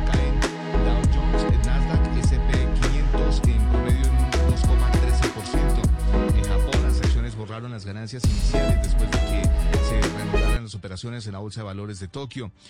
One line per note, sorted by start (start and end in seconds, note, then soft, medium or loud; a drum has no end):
0.00 0.18 E1 medium
0.00 3.40 E3 medium
0.00 5.80 B3 medium
0.00 3.40 D#4 medium
0.00 3.40 G#4 medium
0.14 0.26 E3 medium
0.14 0.26 G#3 medium
0.14 0.26 B3 medium
0.14 0.26 D#4 loud
0.14 kick medium
0.14 snare medium
0.29 0.40 F#1 medium
0.43 cross-stick loud
0.43 snare loud
0.43 clap medium
0.43 closed hi-hat medium
0.74 0.97 F#1 medium
0.74 0.86 E3 medium
0.74 0.86 G#3 medium
0.74 0.86 B3 medium
0.74 0.86 D#4 medium
1.04 1.38 E1 loud
1.04 kick loud
1.04 closed hi-hat medium
1.33 1.46 E3 medium
1.33 1.46 G#3 medium
1.33 1.46 B3 medium
1.33 1.46 D#4 loud
1.49 1.83 E1 loud
1.49 kick medium
1.64 closed hi-hat medium
1.94 2.17 G#1 loud
1.94 2.06 E3 medium
1.94 2.06 G#3 medium
1.94 2.06 B3 medium
1.94 2.06 D#4 medium
1.94 kick loud
2.24 2.58 E1 loud
2.24 kick medium
2.24 closed hi-hat medium
2.54 2.66 E3 medium
2.54 2.66 G#3 medium
2.54 2.66 B3 medium
2.54 2.66 D#4 loud
2.54 kick loud
2.54 snare medium
2.69 3.15 E1 medium
2.84 cross-stick loud
2.84 snare loud
2.84 clap medium
2.84 closed hi-hat medium
3.13 3.37 F#1 loud
3.13 3.26 E3 medium
3.13 3.26 G#3 medium
3.13 3.26 B3 medium
3.13 3.26 D#4 loud
3.44 3.78 B1 loud
3.44 5.81 E4 medium
3.44 7.00 F#4 medium
3.44 kick loud
3.44 closed hi-hat medium
3.44 shaker medium
3.59 shaker medium
3.74 3.86 E3 medium
3.74 3.86 F#3 medium
3.74 3.86 B3 medium
3.74 3.86 E4 loud
3.89 4.23 B1 loud
3.89 kick medium
3.89 shaker medium
4.04 closed hi-hat medium
4.04 shaker medium
4.19 shaker medium
4.33 4.57 C#2 loud
4.33 4.46 E3 medium
4.33 4.46 F#3 medium
4.33 4.46 B3 medium
4.33 4.46 E4 loud
4.33 snare loud
4.33 clap medium
4.49 kick medium
4.49 shaker medium
4.64 4.98 A1 loud
4.64 kick medium
4.64 closed hi-hat medium
4.64 shaker medium
4.79 shaker medium
4.93 5.06 E3 medium
4.93 5.06 F#3 medium
4.93 5.06 B3 medium
4.93 5.06 E4 loud
4.93 kick loud
4.93 snare medium
4.93 shaker medium
5.09 5.20 B1 medium
5.09 shaker medium
5.24 cross-stick medium
5.24 snare loud
5.24 clap medium
5.24 closed hi-hat medium
5.24 shaker medium
5.39 shaker medium
5.53 5.77 F#1 medium
5.53 5.66 E3 medium
5.53 5.66 F#3 medium
5.53 5.66 B3 medium
5.53 5.66 E4 loud
5.53 shaker medium
5.69 shaker medium
5.84 6.18 G#1 loud
5.84 7.03 G#3 medium
5.84 7.03 D#4 medium
5.84 7.03 B4 medium
5.84 kick loud
5.84 closed hi-hat medium
5.84 shaker medium
5.99 shaker medium
6.13 6.25 F#3 medium
6.13 6.25 G#3 medium
6.13 6.26 B3 medium
6.13 6.26 D#4 loud
6.29 6.63 G#1 loud
6.29 kick medium
6.29 shaker medium
6.44 closed hi-hat medium
6.44 shaker medium
6.59 shaker medium
6.74 6.97 B1 loud
6.74 6.86 F#3 medium
6.74 6.86 G#3 medium
6.74 6.86 B3 medium
6.74 6.86 D#4 loud
6.74 kick loud
6.74 snare loud
6.74 clap medium
6.89 shaker medium
7.04 kick loud
7.04 snare medium
8.24 8.58 E1 loud
8.24 10.57 E3 medium
8.24 10.57 B3 medium
8.24 10.57 D#4 medium
8.24 10.57 G#4 medium
8.24 kick loud
8.24 closed hi-hat medium
8.24 crash loud
8.24 impact medium
8.24 shaker medium
8.39 shaker medium
8.54 8.66 G#3 medium
8.54 8.66 B3 medium
8.54 8.66 D#4 medium
8.54 8.66 E4 medium
8.54 8.66 G#4 medium
8.54 8.64 E5 medium
8.69 9.03 E1 loud
8.69 kick medium
8.69 shaker medium
8.84 closed hi-hat medium
8.84 shaker medium
8.99 shaker medium
9.13 9.37 G#1 loud
9.13 9.26 G#3 medium
9.13 9.26 B3 medium
9.13 9.26 D#4 medium
9.13 9.26 E4 medium
9.13 9.26 F#4 medium
9.13 9.24 E5 medium
9.13 kick loud
9.13 snare loud
9.13 clap medium
9.29 shaker medium
9.44 9.78 E1 medium
9.44 kick medium
9.44 closed hi-hat medium
9.44 shaker medium
9.59 shaker medium
9.73 9.86 G#3 medium
9.73 9.86 B3 medium
9.73 9.86 D#4 medium
9.73 9.86 E4 medium
9.73 9.86 G#4 medium
9.73 9.84 C#5 medium
9.73 kick loud
9.73 snare medium
9.73 shaker medium
9.89 10.00 F#1 medium
9.89 shaker medium
10.04 cross-stick loud
10.04 snare loud
10.04 clap loud
10.04 closed hi-hat medium
10.04 shaker medium
10.19 shaker medium
10.33 10.57 F#1 loud
10.33 10.46 G#3 medium
10.33 10.46 B3 medium
10.33 10.46 D#4 medium
10.33 10.46 E4 medium
10.33 10.46 G#4 medium
10.33 10.44 D#5 medium
10.49 shaker medium